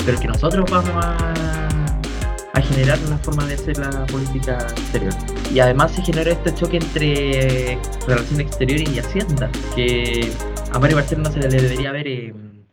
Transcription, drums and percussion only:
0.17 closed hi-hat medium
0.34 kick loud
0.34 closed hi-hat medium
0.51 closed hi-hat medium
0.68 snare loud
0.68 closed hi-hat loud
0.85 closed hi-hat medium
1.02 closed hi-hat medium
1.19 kick loud
1.19 closed hi-hat medium
1.36 snare loud
1.36 closed hi-hat loud
1.45 kick medium
1.53 closed hi-hat medium
1.70 kick loud
1.70 closed hi-hat loud
1.87 kick medium
1.87 closed hi-hat medium
2.04 snare loud
2.04 closed hi-hat loud
2.21 kick loud
2.21 closed hi-hat medium
2.38 closed hi-hat loud
2.56 kick loud
2.56 closed hi-hat medium
2.64 snare soft
2.73 snare medium
2.73 closed hi-hat loud
2.84 snare medium
2.90 closed hi-hat medium
2.95 snare loud
3.07 closed hi-hat loud
3.07 cabasa soft
3.24 closed hi-hat medium
3.32 cabasa medium
3.41 snare loud
3.41 closed hi-hat medium
3.41 cabasa soft
3.49 cabasa medium
3.58 closed hi-hat medium
3.58 cabasa soft
3.75 closed hi-hat loud
3.75 cabasa soft
3.83 cabasa soft
3.92 closed hi-hat medium
4.09 snare loud
4.09 closed hi-hat loud
4.09 cabasa soft
4.26 closed hi-hat medium
4.43 closed hi-hat medium
4.43 cabasa soft
4.60 closed hi-hat medium
4.60 cabasa soft
4.69 cabasa medium
4.77 snare loud
4.77 closed hi-hat medium
4.77 cabasa soft
4.86 cabasa medium
4.94 closed hi-hat medium
4.94 cabasa soft
5.11 closed hi-hat medium
5.11 cabasa soft
5.20 cabasa soft
5.28 closed hi-hat medium
5.37 snare soft
5.45 snare loud
5.45 closed hi-hat medium
5.45 cabasa soft
5.62 closed hi-hat medium
5.79 closed hi-hat medium
5.79 cabasa soft
5.97 closed hi-hat medium
6.05 cabasa medium
6.14 snare loud
6.14 closed hi-hat medium
6.14 cabasa soft
6.22 cabasa medium
6.31 closed hi-hat medium
6.31 cabasa soft
6.48 closed hi-hat medium
6.48 cabasa soft
6.56 cabasa soft
6.65 closed hi-hat medium
6.82 snare loud
6.82 closed hi-hat medium
6.82 cabasa soft
6.99 closed hi-hat medium
7.16 closed hi-hat medium
7.16 cabasa soft
7.33 closed hi-hat medium
7.33 cabasa soft
7.41 cabasa medium
7.50 snare loud
7.50 closed hi-hat medium
7.50 cabasa soft
7.58 cabasa medium
7.67 closed hi-hat medium
7.67 cabasa soft
7.84 closed hi-hat medium
7.84 cabasa soft
7.93 cabasa soft
8.01 closed hi-hat medium
8.10 snare soft
8.18 snare loud
8.18 closed hi-hat medium
8.18 cabasa soft
8.35 closed hi-hat medium
8.52 closed hi-hat medium
8.52 cabasa soft
8.69 closed hi-hat medium
8.78 cabasa medium
8.86 snare loud
8.86 closed hi-hat medium
8.86 cabasa soft
8.95 cabasa medium
9.03 closed hi-hat medium
9.03 cabasa soft
9.20 closed hi-hat medium
9.20 cabasa soft
9.29 cabasa soft
9.37 closed hi-hat medium
9.54 snare loud
9.54 closed hi-hat medium
9.54 cabasa soft
9.72 closed hi-hat medium
9.89 closed hi-hat medium
9.89 cabasa medium
10.06 closed hi-hat medium
10.06 cabasa soft
10.14 cabasa medium
10.23 snare loud
10.23 closed hi-hat medium
10.23 cabasa soft
10.31 cabasa medium
10.40 closed hi-hat medium
10.40 cabasa soft
10.57 closed hi-hat medium
10.57 cabasa soft
10.65 cabasa soft
10.74 closed hi-hat medium
10.82 snare soft
10.91 snare loud
10.91 closed hi-hat medium
10.91 cabasa soft
11.08 closed hi-hat medium
11.25 closed hi-hat medium
11.25 cabasa medium
11.42 closed hi-hat medium
11.51 cabasa medium
11.59 snare loud
11.59 closed hi-hat loud
11.59 cabasa medium
11.68 cabasa medium
11.76 closed hi-hat medium
11.76 cabasa soft

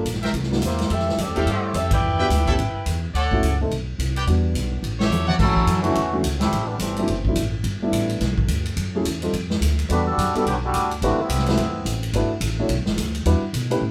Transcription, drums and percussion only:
0.05 kick soft
0.05 hi-hat pedal medium
0.05 ride medium
0.14 snare soft
0.23 snare soft
0.23 ride soft
0.33 kick soft
0.33 ride medium
0.43 snare soft
0.52 snare soft
0.62 kick soft
0.62 hi-hat pedal medium
0.62 ride medium
0.71 snare soft
0.78 snare soft
0.78 ride soft
0.90 kick soft
0.90 ride medium
0.99 snare soft
1.09 snare soft
1.18 kick soft
1.18 hi-hat pedal medium
1.18 ride medium
1.36 ride soft
1.46 kick soft
1.46 ride medium
1.74 kick soft
1.74 hi-hat pedal medium
1.74 ride medium
1.91 kick medium
1.91 ride medium
2.30 kick soft
2.30 snare soft
2.30 hi-hat pedal medium
2.30 ride medium
2.47 kick medium
2.47 ride soft
2.59 ride medium
2.86 kick soft
2.86 hi-hat pedal soft
2.86 ride medium
3.14 kick soft
3.14 ride medium
3.31 kick soft
3.43 kick soft
3.43 hi-hat pedal medium
3.43 ride medium
3.71 kick soft
3.71 ride medium
3.99 kick soft
3.99 hi-hat pedal medium
3.99 ride medium
4.16 ride soft
4.27 kick soft
4.27 ride medium
4.55 kick soft
4.55 hi-hat pedal medium
4.55 ride medium
4.83 kick soft
4.83 ride medium
5.00 snare medium
5.11 hi-hat pedal soft
5.11 mid tom soft
5.28 mid tom medium
5.39 kick medium
5.39 snare soft
5.39 crash medium
5.56 kick medium
5.67 kick soft
5.67 hi-hat pedal soft
5.67 ride medium
5.84 ride soft
5.95 kick soft
5.95 ride medium
6.24 kick soft
6.24 hi-hat pedal medium
6.24 ride medium
6.41 snare medium
6.41 ride soft
6.52 kick soft
6.52 ride medium
6.79 kick soft
6.79 hi-hat pedal medium
6.79 ride medium
6.96 ride soft
7.08 kick soft
7.08 ride medium
7.25 kick medium
7.36 kick soft
7.36 hi-hat pedal medium
7.36 ride medium
7.64 kick soft
7.64 ride medium
7.92 kick soft
7.92 hi-hat pedal medium
7.92 ride medium
8.09 ride soft
8.20 kick soft
8.20 snare soft
8.20 ride medium
8.37 kick medium
8.48 kick soft
8.48 hi-hat pedal medium
8.48 ride medium
8.65 ride soft
8.77 kick soft
8.77 ride medium
9.05 kick soft
9.05 hi-hat pedal medium
9.05 ride medium
9.22 ride soft
9.33 kick soft
9.33 ride medium
9.50 snare soft
9.62 kick soft
9.62 hi-hat pedal medium
9.62 ride medium
9.79 ride soft
9.89 kick soft
9.89 ride medium
10.18 kick soft
10.18 hi-hat pedal medium
10.18 ride medium
10.35 ride soft
10.46 kick soft
10.46 ride medium
10.74 kick soft
10.74 hi-hat pedal medium
10.74 ride medium
10.91 ride soft
11.02 kick soft
11.02 ride medium
11.29 kick soft
11.29 hi-hat pedal medium
11.29 ride medium
11.39 snare soft
11.46 snare soft
11.46 ride soft
11.57 kick soft
11.57 ride medium
11.86 kick soft
11.86 hi-hat pedal medium
11.86 ride medium
12.03 ride soft
12.13 kick soft
12.13 ride medium
12.41 kick soft
12.41 hi-hat pedal medium
12.41 ride medium
12.69 kick soft
12.69 ride medium
12.86 snare soft
12.98 kick soft
12.98 hi-hat pedal medium
12.98 ride medium
13.15 ride soft
13.26 kick soft
13.26 ride medium
13.54 kick soft
13.54 hi-hat pedal medium
13.54 ride medium
13.71 ride medium

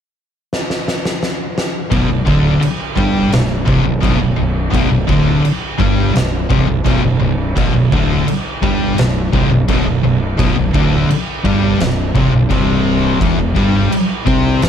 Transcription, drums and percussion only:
0.53 snare medium
0.70 snare medium
0.88 snare medium
1.05 snare medium
1.23 snare medium
1.58 snare loud
1.92 kick loud
1.92 crash medium
2.27 kick loud
2.62 crash medium
2.97 kick loud
3.32 snare loud
3.32 crash medium
3.68 kick loud
4.03 kick loud
4.03 crash medium
4.74 kick loud
4.74 crash medium
5.09 kick loud
5.45 crash medium
5.80 kick loud
6.16 snare loud
6.16 crash medium
6.50 kick loud
6.86 kick loud
6.86 crash medium
7.57 kick loud
7.57 crash medium
7.92 kick loud
8.28 crash medium
8.63 kick loud
8.98 snare loud
8.98 crash medium
9.33 kick loud
9.68 kick loud
9.68 crash medium
10.39 kick loud
10.39 crash medium
10.74 kick loud
11.11 crash medium
11.45 kick loud
11.80 snare loud
11.80 crash medium
12.16 kick loud
12.51 kick loud
12.51 crash medium
13.21 kick loud
13.21 crash medium
13.56 kick loud
13.92 crash medium
14.27 kick loud
14.62 snare loud
14.62 crash medium

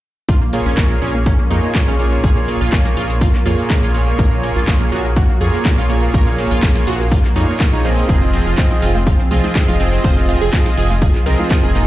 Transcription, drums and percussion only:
0.29 kick loud
0.29 tambourine medium
0.53 tambourine medium
0.66 snare soft
0.77 kick loud
0.77 snare loud
0.77 clap loud
0.77 tambourine medium
1.02 tambourine medium
1.26 kick loud
1.26 tambourine medium
1.51 tambourine medium
1.63 snare soft
1.75 kick loud
1.75 snare loud
1.75 clap loud
1.75 tambourine medium
1.99 tambourine medium
2.24 kick loud
2.24 tambourine medium
2.48 tambourine medium
2.61 snare soft
2.72 kick loud
2.72 snare loud
2.72 clap loud
2.72 tambourine medium
2.85 closed hi-hat soft
2.97 tambourine medium
3.21 kick loud
3.21 tambourine medium
3.34 clap soft
3.46 snare medium
3.46 tambourine medium
3.70 kick loud
3.70 snare loud
3.70 clap loud
3.70 tambourine medium
3.94 tambourine medium
4.19 kick loud
4.19 tambourine medium
4.43 tambourine medium
4.56 snare soft
4.68 kick loud
4.68 snare loud
4.68 clap loud
4.68 tambourine medium
4.92 tambourine medium
5.16 kick loud
5.16 tambourine medium
5.41 tambourine medium
5.54 snare soft
5.65 kick loud
5.65 snare loud
5.65 clap loud
5.65 tambourine medium
5.90 tambourine medium
6.14 kick loud
6.14 tambourine medium
6.38 tambourine medium
6.51 snare soft
6.63 kick loud
6.63 snare loud
6.63 clap loud
6.63 tambourine medium
6.76 closed hi-hat soft
6.87 tambourine medium
7.11 kick loud
7.11 tambourine medium
7.24 clap soft
7.36 snare medium
7.36 tambourine medium
7.60 kick loud
7.60 snare loud
7.60 clap loud
7.60 tambourine medium
7.85 tambourine medium
8.09 kick loud
8.09 closed hi-hat medium
8.09 tambourine medium
8.33 open hi-hat loud
8.33 tambourine medium
8.46 snare soft
8.46 closed hi-hat soft
8.58 kick loud
8.58 snare loud
8.58 clap loud
8.58 closed hi-hat medium
8.58 tambourine medium
8.71 high conga medium
8.82 open hi-hat medium
8.82 tambourine medium
8.95 closed hi-hat soft
8.95 high bongo medium
8.95 low conga medium
9.07 kick loud
9.07 closed hi-hat medium
9.07 tambourine medium
9.20 closed hi-hat soft
9.31 open hi-hat loud
9.31 tambourine medium
9.31 low conga medium
9.44 snare soft
9.44 closed hi-hat soft
9.44 high conga medium
9.44 low conga medium
9.55 kick loud
9.55 snare loud
9.55 clap loud
9.55 closed hi-hat medium
9.55 tambourine medium
9.68 closed hi-hat soft
9.68 high conga medium
9.80 open hi-hat medium
9.80 tambourine medium
9.93 closed hi-hat soft
10.04 kick loud
10.04 closed hi-hat medium
10.04 tambourine medium
10.17 closed hi-hat soft
10.29 open hi-hat medium
10.29 tambourine medium
10.29 high bongo medium
10.41 snare soft
10.41 closed hi-hat soft
10.53 kick loud
10.53 snare loud
10.53 clap loud
10.53 closed hi-hat medium
10.53 tambourine medium
10.66 closed hi-hat soft
10.66 high conga medium
10.77 open hi-hat medium
10.77 tambourine medium
10.90 closed hi-hat medium
10.90 high bongo medium
10.90 low conga medium
11.02 kick loud
11.02 closed hi-hat medium
11.02 tambourine medium
11.15 clap soft
11.15 closed hi-hat soft
11.26 snare medium
11.26 open hi-hat loud
11.26 tambourine medium
11.39 closed hi-hat medium
11.39 high conga medium
11.39 low conga medium
11.51 kick loud
11.51 snare loud
11.51 clap loud
11.51 closed hi-hat medium
11.51 tambourine medium
11.63 closed hi-hat soft
11.63 high conga medium
11.63 low conga medium
11.75 open hi-hat medium
11.75 tambourine medium

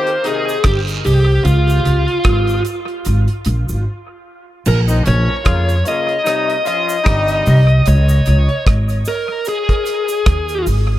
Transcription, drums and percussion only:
0.07 closed hi-hat soft
0.24 closed hi-hat medium
0.24 cabasa soft
0.49 cabasa medium
0.64 kick loud
0.64 cross-stick loud
0.64 closed hi-hat medium
0.64 long guiro medium
0.87 closed hi-hat medium
0.87 cabasa medium
1.04 open hi-hat medium
1.04 cabasa medium
1.45 closed hi-hat loud
1.45 cabasa medium
1.67 closed hi-hat soft
1.67 cabasa medium
1.85 closed hi-hat medium
1.85 cabasa soft
2.08 closed hi-hat soft
2.24 kick loud
2.24 cross-stick loud
2.24 closed hi-hat medium
2.47 closed hi-hat soft
2.47 cabasa soft
2.65 closed hi-hat medium
2.65 cabasa medium
2.88 closed hi-hat soft
3.05 closed hi-hat medium
3.05 cabasa medium
3.28 closed hi-hat soft
3.45 closed hi-hat medium
3.45 cabasa soft
3.69 cabasa medium
4.66 crash medium
4.66 cabasa medium
4.88 closed hi-hat soft
4.88 cabasa medium
5.06 closed hi-hat medium
5.06 cabasa soft
5.45 kick loud
5.45 cross-stick loud
5.45 closed hi-hat medium
5.69 closed hi-hat soft
5.69 cabasa soft
5.85 closed hi-hat medium
5.85 cabasa medium
6.09 closed hi-hat soft
6.26 cross-stick medium
6.26 closed hi-hat medium
6.26 cabasa medium
6.50 closed hi-hat soft
6.66 closed hi-hat medium
6.66 cabasa soft
6.89 closed hi-hat soft
6.89 cabasa medium
7.06 kick loud
7.06 cross-stick loud
7.06 closed hi-hat loud
7.28 closed hi-hat medium
7.28 cabasa medium
7.46 open hi-hat medium
7.46 cabasa medium
7.69 closed hi-hat soft
7.86 closed hi-hat loud
7.86 cabasa medium
8.08 closed hi-hat soft
8.08 cabasa medium
8.26 closed hi-hat medium
8.26 cabasa soft
8.49 closed hi-hat soft
8.66 kick loud
8.66 cross-stick loud
8.66 closed hi-hat medium
8.88 closed hi-hat soft
8.88 cabasa soft
9.05 open hi-hat soft
9.05 cabasa medium
9.45 closed hi-hat medium
9.45 cabasa medium
9.69 kick medium
9.69 closed hi-hat soft
9.86 closed hi-hat medium
9.86 cabasa soft
10.08 closed hi-hat soft
10.08 cabasa medium
10.26 kick loud
10.26 cross-stick loud
10.26 closed hi-hat loud
10.48 closed hi-hat medium
10.48 cabasa soft
10.66 open hi-hat medium
10.66 cabasa medium

